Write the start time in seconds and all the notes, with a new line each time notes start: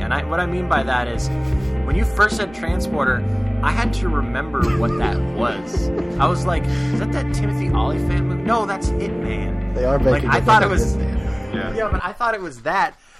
Already playing: G3 C4 D#4 G4 A#4 C5 D#5 G5
0.00 D#2 C4, ride
0.37 C2, ride
0.61 ride
0.76 snare, ride
1.15 C2 D#4, ride
1.51 G3 C4, kick, ride
1.55 C4 D#4 A4
1.75 snare
1.91 A#1, kick, ride
2.27 C4, ride
2.32 A#3, snare
2.53 ride
2.66 G3 C4 D#4, kick, ride
2.72 C5
2.92 snare
3.07 G1 A3, ride
3.46 ride
3.84 A#3, snare, ride
4.08 snare
4.23 A#1, ride
4.59 C2 F3 D4 A4 F5 A5, kick, ride
4.64 A#3 A4
4.84 ride
5.00 C2 C4, open hi-hat
5.23 ride
5.39 snare, ride
5.74 F3 A3 D4, kick, ride
5.80 C5
6.00 snare
6.16 C2 C4, ride
6.54 C2 D4, ride
6.77 ride
6.94 snare, ride
7.30 C2, ride
7.67 F3 A3 D4, kick, ride
7.73 G4
7.93 snare
8.08 C2, kick, ride
8.45 snare, ride
8.68 ride
8.81 F3 A3 D4, kick, ride
8.87 A4
9.07 snare
9.22 G1, ride
9.61 ride
9.95 A#3
10.00 C2 A3, snare, ride
10.23 snare
10.37 C2, ride
10.74 C2 G3 C4 D#4 G4 D#5 G5, kick, ride
10.78 A#3 A#4
10.99 ride
11.15 A#1 C4, open hi-hat
11.38 ride
11.53 snare, ride
11.89 G3 C4 D#4, kick, ride
11.95 C5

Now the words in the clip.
And I, what I mean by that is, when you first said transporter, I had to remember what that was. I was like, "Is that that Timothy Olyphant movie?" No, that's Hitman. They are Like, making I thought it was- hitman, by the way. Yeah. Yeah, but I thought it was that.